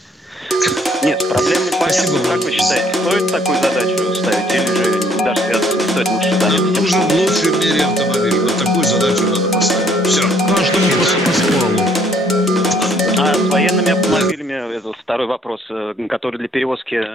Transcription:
0.51 F#3 A3 F#4 G#4 C#5, closed hi-hat, ride
0.68 closed hi-hat, ride
0.77 snare
0.85 F#5, snare, closed hi-hat, ride
0.94 snare
1.03 C#5, closed hi-hat, ride
1.20 F#4, closed hi-hat, ride
1.38 F#4, closed hi-hat, ride
1.46 snare
1.55 snare, closed hi-hat, ride
1.72 F#5, snare, closed hi-hat, open hi-hat
1.81 snare, closed hi-hat
1.90 C#5, closed hi-hat, ride
1.98 snare
2.07 F#4, closed hi-hat, ride
2.16 snare
2.24 F#4, snare, closed hi-hat, ride
2.42 closed hi-hat, ride
2.59 F#5, closed hi-hat, ride
2.76 C#5, snare, closed hi-hat, ride
2.94 F#4, snare, closed hi-hat, ride
3.02 snare
3.11 F#4, closed hi-hat, ride
3.20 closed hi-hat
3.28 closed hi-hat, ride
3.46 F#5, closed hi-hat, ride
3.54 snare
3.63 C#5, snare, closed hi-hat, ride
3.72 snare
3.80 F#4, closed hi-hat, ride
3.98 F#4, closed hi-hat, ride
4.15 closed hi-hat, ride
4.24 snare
4.32 F#5, snare, closed hi-hat, ride
4.50 C#5, snare, closed hi-hat, open hi-hat
4.58 snare, closed hi-hat
4.67 F#4, closed hi-hat, ride
4.76 snare, closed hi-hat
4.84 F#4, closed hi-hat, ride
4.93 closed hi-hat
5.02 closed hi-hat, ride
5.10 snare
5.19 F#5, closed hi-hat
5.36 C#5, snare, closed hi-hat, ride
5.54 G#4, snare, closed hi-hat, open hi-hat
5.62 snare, ride
5.71 F#4, closed hi-hat
5.80 snare, open hi-hat
5.88 snare, closed hi-hat, ride
5.97 closed hi-hat
6.06 B4 F#5, closed hi-hat, ride
6.23 C#5, closed hi-hat, ride
6.32 snare
6.40 G#4, snare, closed hi-hat, ride
6.49 snare
6.58 F#4, closed hi-hat, ride
6.75 closed hi-hat, ride
6.92 F#5, closed hi-hat, ride
7.01 snare
7.10 C#5, snare, closed hi-hat, ride
7.27 G#4, snare, closed hi-hat, open hi-hat
7.36 snare, closed hi-hat
7.44 F#4, closed hi-hat, ride
7.53 snare
7.62 closed hi-hat, ride
7.71 snare
7.79 F#5, snare, closed hi-hat, ride
7.96 C#5, closed hi-hat, ride
8.14 G#4, closed hi-hat, ride
8.31 F#4, snare, closed hi-hat, ride
8.48 snare, closed hi-hat, ride
8.57 snare
8.66 F#5, closed hi-hat, ride
8.75 closed hi-hat
8.83 C#5, closed hi-hat, ride
9.01 G#4, closed hi-hat, ride
9.09 snare
9.18 F#4, snare, closed hi-hat, ride
9.27 snare
9.35 closed hi-hat, ride
9.53 F#5, closed hi-hat, ride
9.61 snare
9.70 C#5, snare, closed hi-hat, ride
9.79 snare
9.87 G#4, snare, closed hi-hat, ride
10.05 F#4, snare, closed hi-hat, open hi-hat
10.13 snare, closed hi-hat
10.22 closed hi-hat, ride, noise sweep
10.31 snare, closed hi-hat
10.39 F#5, closed hi-hat, ride
10.48 snare, closed hi-hat
10.57 C#5, snare, closed hi-hat, ride
10.74 G#4, snare, closed hi-hat, ride
10.83 snare, ride
10.91 F#4, snare, closed hi-hat, ride
11.00 snare, ride
11.09 G#4, closed hi-hat, ride
11.17 snare
11.26 C#5, snare, closed hi-hat, ride
11.35 snare, ride
11.38 snare
11.43 G#4, snare, closed hi-hat, ride
11.49 snare
11.52 snare, closed hi-hat, ride
11.61 F#4 C#5, closed hi-hat, ride
11.78 F#5, closed hi-hat, ride
11.87 snare
11.95 snare, closed hi-hat, ride
12.04 snare
12.13 C#5, closed hi-hat, ride
12.30 G#4, closed hi-hat, ride
12.47 F#4, closed hi-hat, ride
12.56 snare
12.65 F#5, snare, closed hi-hat, ride
12.82 snare, closed hi-hat, open hi-hat
12.91 snare, closed hi-hat
12.99 C#5, closed hi-hat, ride
13.08 snare
13.17 G#4, closed hi-hat, ride
13.25 snare
13.34 F#4, snare, closed hi-hat, ride
13.51 F#5, closed hi-hat, ride
13.69 closed hi-hat, ride
13.86 C#5, snare, closed hi-hat, ride
14.03 G#4, snare, closed hi-hat, ride
14.12 snare
14.21 F#4, closed hi-hat, ride

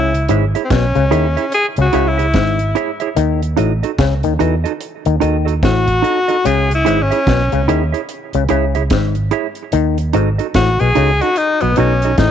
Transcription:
Already playing: C#2 C#3 E4
0.14 closed hi-hat
0.29 G#1 G#2 E4 G#4 C#5 E5, closed hi-hat
0.55 E4 G#4 C#5 E5, closed hi-hat
0.64 C4
0.70 B1 B2 C#4, kick, snare, closed hi-hat
0.95 C#2 C#3, closed hi-hat
1.11 D#2 D#3 E4 G#4 C#5 E5, closed hi-hat
1.37 E4 G#4 C#5 E5, closed hi-hat
1.52 G#4, closed hi-hat
1.76 C#2 C#3, closed hi-hat
1.81 F#4
1.93 C#2 C#3 E4 G#4 C#5 E5, closed hi-hat
2.08 E4
2.18 E4 G#4 C#5 E5, closed hi-hat
2.34 G#1 G#2, kick, snare, closed hi-hat
2.59 closed hi-hat
2.75 E4 G#4 C#5 E5, closed hi-hat
3.00 E4 G#4 C#5 E5, closed hi-hat
3.16 D#2 D#3, closed hi-hat
3.42 closed hi-hat
3.57 A1 A2 D#4 F#4 A4 D#5, closed hi-hat
3.83 D#4 F#4 A4 D#5, closed hi-hat
3.98 C#2 C#3, kick, snare, closed hi-hat
4.23 D#2 D#3, closed hi-hat
4.39 E2 E3 D#4 F#4 A4 D#5, closed hi-hat
4.64 D#4 F#4 A4 D#5, closed hi-hat
4.81 closed hi-hat
5.05 D#2 D#3, closed hi-hat
5.20 D#2 D#3 D#4 F#4 A4 D#5, closed hi-hat
5.45 D#4 F#4 A4 D#5, closed hi-hat
5.63 A1 A2 F#4, kick, snare, closed hi-hat
5.87 kick, closed hi-hat
6.02 D#4 F#4 A4 D#5, closed hi-hat
6.28 D#4 F#4 A4 D#5, closed hi-hat
6.45 C#2 C#3 G#4, closed hi-hat
6.71 E4, closed hi-hat
6.85 G#1 G#2 E4 G#4 C#5 E5, closed hi-hat
7.02 C#4
7.11 E4 G#4 C#5 E5, closed hi-hat
7.27 B1 B2, kick, snare, closed hi-hat
7.52 C#2 C#3, closed hi-hat
7.68 D#2 D#3 E4 G#4 C#5 E5, closed hi-hat
7.92 E4 G#4 C#5 E5, closed hi-hat
8.09 closed hi-hat
8.33 C#2 C#3, closed hi-hat
8.49 C#2 C#3 E4 G#4 C#5 E5, closed hi-hat
8.75 E4 G#4 C#5 E5, closed hi-hat
8.90 G#1 G#2, kick, snare, closed hi-hat
9.15 closed hi-hat
9.31 E4 G#4 C#5 E5, closed hi-hat
9.55 closed hi-hat
9.72 D#2 D#3, closed hi-hat
9.98 closed hi-hat
10.13 G#1 G#2 D#4 F#4 A4 D#5, closed hi-hat
10.38 D#4 F#4 A4 D#5, closed hi-hat
10.54 A1 A2 F#4, kick, snare, closed hi-hat
10.79 B1 B2 G#4, closed hi-hat
10.95 C#2 C#3 D#4 F#4 A4 D#5, closed hi-hat
11.21 D#4 F#4 A4 D#5, closed hi-hat
11.36 D#4, closed hi-hat
11.61 B1 B2 B3, closed hi-hat
11.76 B1 B2 C#4 D#4 F#4 A4 D#5, closed hi-hat
12.02 D#4 F#4 A4 D#5, closed hi-hat
12.18 A1 A2 D#4, kick, snare, closed hi-hat

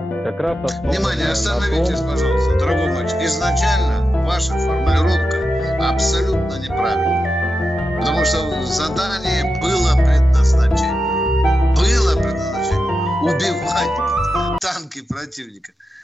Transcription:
Already playing: G2
0.10 B3 B4 D5
0.47 D2 F3 F4 F5
0.83 D2 B3 B4 D5
1.02 C2
1.20 E3 E4 E5
1.57 G3 G4 A#4
1.75 E3 E4 E5
1.93 C2 E3 E4 E5
2.11 G3 G4 A#4
2.30 G3 G4 A#4 B4
2.49 F2 C5
2.67 F3 F4 D5 F5
2.85 F3 F4 D#5 F5
3.03 A3 A4 C5 E5
3.22 F5
3.40 C2 F3 F4 F5 G5
3.60 A5
3.77 A3 A4 C5
3.96 C2
4.13 E3 E4 E5
4.50 G3 G4 A#4 G5
4.68 E3 E4 E5
4.86 E2 E3 E4 E5
5.04 G3 G4 A#4 D5
5.23 G3 G4 A#4
5.42 C2 E5
5.59 E3 E4 E5
5.78 E3 E4 E5 G5
5.96 G3 G4 A#4 E5
6.32 G2 E3 E4 E5
6.69 G2 G3 G4 A#4 G5
6.88 F2
7.05 F3 F4 F5
7.24 D5
7.42 A3 A4 C5
7.60 F3 F4 D#5 F5
7.78 C2 F3 F4 F5
7.96 A3 A4 C5 G5
8.14 A3 A4 C5 D#5
8.34 F#1
8.51 F#3 F#4 F#5
8.69 F#3 F#4 F#5
8.88 A3 A4 C5
9.25 C2 F#3 F#4 F5 F#5
9.44 F#5
9.61 B1 A3 A4 C5
9.79 C2
9.98 E3 E4 D#5 E5
10.34 G3 G4 A#4
10.53 E3 E4 E5
10.71 G2 E3 E4 E5 A5
10.88 G3 G4 A#4 A#5
11.07 G3 G4 A#4
11.26 C2
11.43 E3 E4 E5 G5
11.61 E3 E4 E5
11.80 G3 G4 A#4
12.16 G2 E3 E4 D#5 E5
12.34 E5
12.53 G3 G4 A#4 G5
12.71 G2 C6
12.88 F3 F4 F5 A#5
13.06 B5
13.25 B3 B4 D5
13.43 F3 F4 F5
13.61 D2 F3 F4 F5 A5
13.80 B3 B4 D5 B5
13.98 B3 B4 D5 D6
14.17 G1 E6
14.34 F3 F4 F5 C6
14.53 F3 F4 F5 B5

